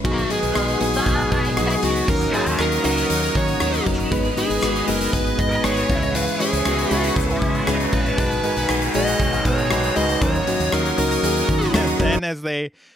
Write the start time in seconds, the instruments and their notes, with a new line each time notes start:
0.04 fretless electric bass B1, clean electric guitar D#3, synth keys F#3 B3 D#4 G#4, lead electric guitar F#4, string machine B4 F#5 G#5 D#6, kick, crash
0.18 closed hi-hat
0.29 synth keys F#3 B3 D#4 G#4, clean electric guitar D#4, lead electric guitar G#4, closed hi-hat
0.43 fretless electric bass B1, closed hi-hat
0.54 fretless electric bass B1, synth keys F#3 B3 D#4 G#4, clean electric guitar G#3, cross-stick, closed hi-hat
0.68 closed hi-hat
0.80 fretless electric bass A#1, synth keys F#3 B3 D#4 G#4, clean electric guitar F#4, lead electric guitar G#4, closed hi-hat
0.94 closed hi-hat
1.06 fretless electric bass B1, synth keys F#3 B3 D#4 G#4, clean electric guitar G#3, kick, closed hi-hat
1.20 closed hi-hat
1.31 fretless electric bass B2, synth keys F#3 B3 D#4 G#4, clean electric guitar D#4, kick, closed hi-hat
1.45 closed hi-hat
1.57 fretless electric bass B1, synth keys F#3 B3 D#4 G#4, clean electric guitar F#4, cross-stick, closed hi-hat
1.70 closed hi-hat
1.82 fretless electric bass C#2, synth keys F#3 B3 D#4 G#4, clean electric guitar D#4, lead electric guitar F#4, closed hi-hat
1.96 closed hi-hat
2.07 fretless electric bass D#2, synth keys F#3 C#4 D#4 A#4, clean electric guitar A#3, lead electric guitar A#4, string machine C#5 F#5 A#5, kick, closed hi-hat
2.21 closed hi-hat
2.33 synth keys F#3 C#4 D#4 A#4, clean electric guitar C#4, lead electric guitar G#4, closed hi-hat
2.46 fretless electric bass D#2, closed hi-hat
2.58 fretless electric bass D#2, synth keys F#3 C#4 D#4 A#4, clean electric guitar A#3, lead electric guitar A#4, cross-stick, closed hi-hat
2.72 closed hi-hat
2.83 fretless electric bass C#2, synth keys F#3 C#4 D#4 A#4, clean electric guitar F#4, lead electric guitar A#4, closed hi-hat
2.97 closed hi-hat
3.09 fretless electric bass D#2, synth keys F#3 C#4 D#4 A#4, clean electric guitar A#3, closed hi-hat
3.23 closed hi-hat
3.35 fretless electric bass D#3, synth keys F#3 C#4 D#4 A#4, clean electric guitar C#4, lead electric guitar C#5, kick, closed hi-hat
3.48 closed hi-hat
3.60 fretless electric bass D#2, synth keys F#3 C#4 D#4 A#4, clean electric guitar F#4, cross-stick, closed hi-hat
3.74 closed hi-hat
3.85 fretless electric bass F#1, synth keys F#3 C#4 D#4 A#4, clean electric guitar C#4, kick, closed hi-hat
4.00 closed hi-hat
4.11 fretless electric bass G#1, clean electric guitar D#3, synth keys G#3 B3 D#4 B4, string machine B4 D#5 G#5, kick, closed hi-hat
4.25 closed hi-hat
4.36 synth keys G#3 B3 D#4 B4, clean electric guitar D#4, lead electric guitar G#4, closed hi-hat
4.50 fretless electric bass G#1, closed hi-hat
4.62 fretless electric bass G#1, synth keys G#3 B3 D#4 F#4, clean electric guitar B3, cross-stick, closed hi-hat
4.76 closed hi-hat
4.87 fretless electric bass F#1, synth keys G#3 B3 D#4 B4, clean electric guitar G#4, lead electric guitar A#4, closed hi-hat
5.01 closed hi-hat
5.13 fretless electric bass G#1, synth keys G#3 B3 D#4 B4, clean electric guitar B3, lead electric guitar B4, kick, closed hi-hat
5.27 closed hi-hat
5.38 fretless electric bass G#2, synth keys G#3 B3 D#4 B4, clean electric guitar D#4, lead electric guitar D#5, kick, closed hi-hat
5.51 closed hi-hat
5.63 fretless electric bass G#1, synth keys G#3 B3 D#4 B4, clean electric guitar G#4, lead electric guitar C#5, cross-stick, closed hi-hat
5.77 closed hi-hat
5.89 fretless electric bass C#2, clean electric guitar E3, synth keys G#3 C#4 E4 B4, string machine B4 E5 C#6, kick, closed hi-hat
6.02 closed hi-hat
6.14 clean electric guitar E3, lead electric guitar B4, closed hi-hat
6.28 closed hi-hat
6.39 synth keys G#3 C#4 E4 B4, clean electric guitar C#4, lead electric guitar G#4, closed hi-hat
6.53 fretless electric bass C#2, closed hi-hat
6.65 fretless electric bass C#2, synth keys G#3 C#4 E4 F#4, clean electric guitar B3, cross-stick, closed hi-hat
6.78 closed hi-hat
6.90 fretless electric bass C#2, synth keys G#3 C#4 E4 B4, lead electric guitar F#4, clean electric guitar G#4, closed hi-hat
7.04 closed hi-hat
7.16 fretless electric bass C#2, synth keys G#3 C#4 E4 B4, clean electric guitar B3, kick, closed hi-hat
7.30 closed hi-hat
7.41 fretless electric bass C#3, synth keys G#3 C#4 E4 B4, clean electric guitar C#4, kick, closed hi-hat
7.55 closed hi-hat
7.67 fretless electric bass C#2, synth keys G#3 C#4 E4 B4, clean electric guitar G#4, cross-stick, closed hi-hat
7.80 closed hi-hat
7.92 fretless electric bass A#1, synth keys G#3 C#4 E4 B4, clean electric guitar C#4, lead electric guitar B4, kick, closed hi-hat
8.06 closed hi-hat
8.18 fretless electric bass B1, clean electric guitar D#3, synth keys G#3 D#4 F#4 B4, lead electric guitar B4, string machine F#5 D#6, kick, closed hi-hat
8.31 closed hi-hat
8.43 synth keys G#3 D#4 F#4 A#4, clean electric guitar D#4, closed hi-hat
8.57 fretless electric bass B1, closed hi-hat
8.69 fretless electric bass B1, clean electric guitar G#3, synth keys G#3 D#4 F#4 B4, cross-stick, closed hi-hat
8.82 closed hi-hat
8.94 fretless electric bass A#1, synth keys G#3 D#4 F#4 G#4, clean electric guitar F#4, lead electric guitar D#5, closed hi-hat
9.07 closed hi-hat
9.19 fretless electric bass B1, clean electric guitar G#3, synth keys G#3 D#4 F#4 C#5, kick, closed hi-hat
9.33 closed hi-hat
9.45 fretless electric bass B2, synth keys G#3 D#4 F#4 B4, clean electric guitar D#4, lead electric guitar C#5, kick, closed hi-hat
9.58 closed hi-hat
9.71 fretless electric bass B1, synth keys G#3 D#4 F#4 B4, clean electric guitar F#4, cross-stick, closed hi-hat
9.83 closed hi-hat
9.96 fretless electric bass C#2, synth keys G#3 D#4 F#4 B4, clean electric guitar D#4, lead electric guitar D#5, closed hi-hat
10.09 closed hi-hat
10.21 fretless electric bass D#2, synth keys F#3 C#4 D#4 A#4, clean electric guitar A#3, string machine C#5 F#5 A#5, lead electric guitar C#5, kick, closed hi-hat
10.35 closed hi-hat
10.47 synth keys F#3 C#4 D#4 F#4, clean electric guitar C#4, closed hi-hat
10.60 fretless electric bass D#2, closed hi-hat
10.72 fretless electric bass D#2, synth keys F#3 C#4 D#4 A#4, clean electric guitar A#3, lead electric guitar A#4, cross-stick, closed hi-hat
10.85 closed hi-hat
10.97 fretless electric bass C#2, synth keys F#3 C#4 D#4 A#4, clean electric guitar F#4, lead electric guitar A#4, closed hi-hat
11.11 closed hi-hat
11.23 fretless electric bass D#2, synth keys F#3 C#4 D#4 G#4, clean electric guitar A#3, closed hi-hat
11.37 closed hi-hat
11.48 fretless electric bass D#3, synth keys F#3 C#4 D#4 A#4, clean electric guitar C#4, kick, closed hi-hat
11.62 closed hi-hat
11.74 fretless electric bass D#2, synth keys F#3 C#4 D#4 A#4, clean electric guitar F#4, cross-stick, closed hi-hat
11.87 closed hi-hat
11.99 fretless electric bass F#1, synth keys F#3 C#4 D#4 A#4, clean electric guitar C#4, kick, closed hi-hat
12.12 closed hi-hat